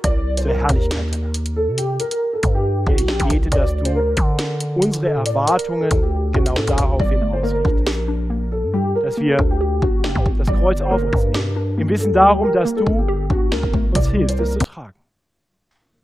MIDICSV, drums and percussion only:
0, 0, Header, 1, 2, 480
1, 0, Start_track
1, 0, Key_signature, -2, "minor"
1, 0, Tempo, 434783
1, 43, Time_signature, 4, 2, 24, 8
1, 16166, End_track
2, 0, Start_track
2, 0, Title_t, "Drums"
2, 43, Note_on_c, 9, 36, 113
2, 43, Note_on_c, 9, 42, 87
2, 154, Note_off_c, 9, 36, 0
2, 154, Note_off_c, 9, 42, 0
2, 413, Note_on_c, 9, 42, 73
2, 523, Note_off_c, 9, 42, 0
2, 762, Note_on_c, 9, 42, 72
2, 764, Note_on_c, 9, 36, 96
2, 873, Note_off_c, 9, 42, 0
2, 874, Note_off_c, 9, 36, 0
2, 1004, Note_on_c, 9, 38, 119
2, 1005, Note_on_c, 9, 42, 83
2, 1114, Note_off_c, 9, 38, 0
2, 1115, Note_off_c, 9, 42, 0
2, 1245, Note_on_c, 9, 42, 81
2, 1355, Note_off_c, 9, 42, 0
2, 1483, Note_on_c, 9, 42, 84
2, 1593, Note_off_c, 9, 42, 0
2, 1609, Note_on_c, 9, 42, 69
2, 1719, Note_off_c, 9, 42, 0
2, 1963, Note_on_c, 9, 42, 89
2, 2074, Note_off_c, 9, 42, 0
2, 2204, Note_on_c, 9, 42, 80
2, 2314, Note_off_c, 9, 42, 0
2, 2332, Note_on_c, 9, 42, 65
2, 2443, Note_off_c, 9, 42, 0
2, 2682, Note_on_c, 9, 42, 71
2, 2684, Note_on_c, 9, 36, 98
2, 2793, Note_off_c, 9, 42, 0
2, 2795, Note_off_c, 9, 36, 0
2, 3164, Note_on_c, 9, 36, 100
2, 3274, Note_off_c, 9, 36, 0
2, 3292, Note_on_c, 9, 42, 91
2, 3402, Note_off_c, 9, 42, 0
2, 3404, Note_on_c, 9, 38, 115
2, 3514, Note_off_c, 9, 38, 0
2, 3529, Note_on_c, 9, 42, 79
2, 3530, Note_on_c, 9, 36, 93
2, 3639, Note_off_c, 9, 42, 0
2, 3641, Note_off_c, 9, 36, 0
2, 3644, Note_on_c, 9, 36, 92
2, 3644, Note_on_c, 9, 42, 72
2, 3754, Note_off_c, 9, 42, 0
2, 3755, Note_off_c, 9, 36, 0
2, 3883, Note_on_c, 9, 42, 85
2, 3884, Note_on_c, 9, 36, 114
2, 3994, Note_off_c, 9, 36, 0
2, 3994, Note_off_c, 9, 42, 0
2, 4252, Note_on_c, 9, 42, 73
2, 4363, Note_off_c, 9, 42, 0
2, 4602, Note_on_c, 9, 42, 75
2, 4604, Note_on_c, 9, 36, 97
2, 4712, Note_off_c, 9, 42, 0
2, 4714, Note_off_c, 9, 36, 0
2, 4843, Note_on_c, 9, 38, 121
2, 4844, Note_on_c, 9, 42, 84
2, 4953, Note_off_c, 9, 38, 0
2, 4954, Note_off_c, 9, 42, 0
2, 5084, Note_on_c, 9, 42, 86
2, 5194, Note_off_c, 9, 42, 0
2, 5322, Note_on_c, 9, 42, 85
2, 5432, Note_off_c, 9, 42, 0
2, 5448, Note_on_c, 9, 42, 70
2, 5559, Note_off_c, 9, 42, 0
2, 5803, Note_on_c, 9, 42, 90
2, 5914, Note_off_c, 9, 42, 0
2, 6044, Note_on_c, 9, 42, 83
2, 6154, Note_off_c, 9, 42, 0
2, 6172, Note_on_c, 9, 42, 68
2, 6283, Note_off_c, 9, 42, 0
2, 6522, Note_on_c, 9, 42, 73
2, 6524, Note_on_c, 9, 36, 98
2, 6632, Note_off_c, 9, 42, 0
2, 6634, Note_off_c, 9, 36, 0
2, 7003, Note_on_c, 9, 36, 96
2, 7114, Note_off_c, 9, 36, 0
2, 7131, Note_on_c, 9, 42, 89
2, 7242, Note_off_c, 9, 42, 0
2, 7244, Note_on_c, 9, 38, 109
2, 7354, Note_off_c, 9, 38, 0
2, 7369, Note_on_c, 9, 42, 76
2, 7370, Note_on_c, 9, 36, 91
2, 7479, Note_off_c, 9, 42, 0
2, 7480, Note_off_c, 9, 36, 0
2, 7484, Note_on_c, 9, 36, 94
2, 7484, Note_on_c, 9, 42, 74
2, 7594, Note_off_c, 9, 36, 0
2, 7594, Note_off_c, 9, 42, 0
2, 7723, Note_on_c, 9, 36, 117
2, 7834, Note_off_c, 9, 36, 0
2, 8444, Note_on_c, 9, 36, 98
2, 8554, Note_off_c, 9, 36, 0
2, 8683, Note_on_c, 9, 38, 121
2, 8794, Note_off_c, 9, 38, 0
2, 10364, Note_on_c, 9, 36, 97
2, 10474, Note_off_c, 9, 36, 0
2, 10843, Note_on_c, 9, 36, 99
2, 10954, Note_off_c, 9, 36, 0
2, 11084, Note_on_c, 9, 38, 114
2, 11194, Note_off_c, 9, 38, 0
2, 11210, Note_on_c, 9, 36, 91
2, 11320, Note_off_c, 9, 36, 0
2, 11324, Note_on_c, 9, 36, 94
2, 11435, Note_off_c, 9, 36, 0
2, 11564, Note_on_c, 9, 36, 117
2, 11674, Note_off_c, 9, 36, 0
2, 12284, Note_on_c, 9, 36, 97
2, 12395, Note_off_c, 9, 36, 0
2, 12524, Note_on_c, 9, 38, 120
2, 12634, Note_off_c, 9, 38, 0
2, 14204, Note_on_c, 9, 36, 97
2, 14314, Note_off_c, 9, 36, 0
2, 14683, Note_on_c, 9, 36, 96
2, 14794, Note_off_c, 9, 36, 0
2, 14924, Note_on_c, 9, 38, 111
2, 15034, Note_off_c, 9, 38, 0
2, 15050, Note_on_c, 9, 36, 89
2, 15160, Note_off_c, 9, 36, 0
2, 15164, Note_on_c, 9, 36, 95
2, 15274, Note_off_c, 9, 36, 0
2, 15403, Note_on_c, 9, 36, 115
2, 15403, Note_on_c, 9, 42, 87
2, 15513, Note_off_c, 9, 42, 0
2, 15514, Note_off_c, 9, 36, 0
2, 15772, Note_on_c, 9, 42, 72
2, 15882, Note_off_c, 9, 42, 0
2, 16122, Note_on_c, 9, 42, 72
2, 16124, Note_on_c, 9, 36, 99
2, 16166, Note_off_c, 9, 36, 0
2, 16166, Note_off_c, 9, 42, 0
2, 16166, End_track
0, 0, End_of_file